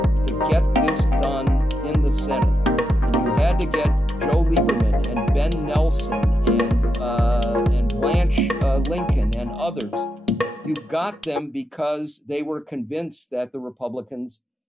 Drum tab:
HH |--x---x---x---x-|--x---x---x---x-|--x---x---x---x-|--x---x---x---x-|
SD |-------r--------|-------r-------r|-------r--------|-------r--------|
BD |o---o---o---o---|o---o---o---o---|o---o---o---o---|o---o---o---o---|

HH |--x---x---x---x-|--x---x---x---x-|
SD |-------r--------|-------r--------|
BD |o---o---o---o---|----------------|